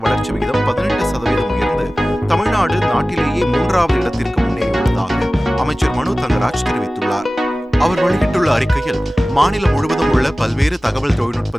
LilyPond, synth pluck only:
\new Staff \with { instrumentName = "Synth pluck" } { \time 4/4 \key gis \minor \tempo 4 = 125 <b dis' gis'>8 r8 <b dis' b'>8 r16 <b dis' gis'>8 r16 <b dis' gis'>8 r16 <b dis' gis'>8 r16 | <b dis' gis'>8 r8 <b dis' gis'>8 r16 <b dis' gis'>8 r16 <b dis' gis'>8 r16 <b dis' gis'>8 r16 | <ais cis' fis'>8 r8 <ais cis' fis'>8 r16 <ais cis' fis'>8 r16 <ais cis' fis'>8 r16 <ais cis' fis'>8 r16 | <b dis' fis'>8 r8 <b dis' gis'>8 r16 <b dis' gis'>8 r16 <b dis' fis'>8 r16 <b dis' fis'>8 r16 |
<b dis' gis'>16 r16 <b dis' fis'>16 <b dis' gis'>4~ <b dis' gis'>16 r2 | <b dis' gis'>16 r16 <b dis' gis'>16 <b dis' gis'>4~ <b dis' gis'>16 r2 | }